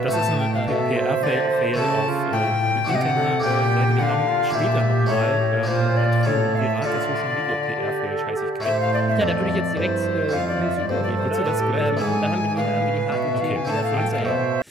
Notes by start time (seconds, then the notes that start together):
Already playing: B2 B4 E5
0.08 A3 C4 A4
0.12 A2 A5
0.40 G5
0.55 F5
0.67 B2 A4 F5
0.72 E5
0.95 C5
1.23 D3 D5
1.49 C5
1.74 A3 E4 A4 A5
1.78 C#3
2.06 F4
2.33 A2 E4 G5
2.85 A3 D4 A4
2.89 C3 F#4 F#5
2.95 D#5
3.02 F#5
3.16 A4
3.40 A#3 D4 G4
3.44 A#2 G4 G5
3.98 D3 D4 F#5
4.03 F5
4.27 F4
4.50 D4 E4 G4
4.55 A#2 G4 E5
4.82 G4
5.06 C#4 E4 A4
5.11 A2 A4 C#5
5.39 G4
5.63 A#3 D4 F4 C5
5.67 A#2 F4
5.97 D5
6.23 A2 E4 A4 C#5
6.55 E5 F5
6.82 D3 F4 A4 D5
7.46 F4
7.76 G4
8.06 A4
8.36 G4
8.60 A3 E4 A4
8.65 A2 C5 E5
8.81 F5
8.94 D5
9.09 E5
9.21 F2 A4 D#5
9.26 D5
9.77 G2 E4 C5
10.29 C4 F4 A4
10.33 F2 F4 F5
10.48 D5
10.62 E5
10.77 D5
10.88 G2 A4 C5
11.04 D5
11.17 C5
11.32 A4
11.45 A2 B4
11.60 G4
11.74 A4
11.89 D5
11.97 B3 E4 B4
12.01 G#2 G#4 G#5
12.57 A2 B4 F5
13.12 B2 F5
13.18 E5
13.41 F5
13.56 G#5
13.65 C4 E4 A4
13.69 A2 A4 A5
13.84 F5
13.97 G5
14.12 F5
14.24 B2 C5 E5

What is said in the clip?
Das ist ein Äh, PR-Fail auf äh, interner äh, Seite. Wir haben später nochmal ähm, ein Triumvirat der Social Media PR-Fail-Scheißigkeit. Ja, da würde ich jetzt direkt äh, hinzu übergehen, Willst oder? du das gleich machen? Dann haben wir die, haben wir die harten Okay, Themen wieder für hinterher.